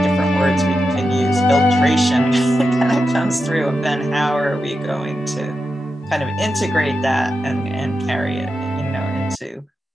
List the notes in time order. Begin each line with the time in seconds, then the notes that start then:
Already playing: F#2 D4 A4 D5
0.20 D4
0.58 C4
0.95 G2 B3 G4 F#5
1.36 B4
1.77 A4
2.17 C3 G4 E5
2.59 F#4
3.01 E4
3.43 D3 A3 G4 D5
4.74 D3 A3 F#4
6.05 G2 A5
6.47 B3 G4
7.30 G2 G5
7.70 B3 G4
8.09 F#5
8.47 G2 C4 A4 E5
8.86 C4 A4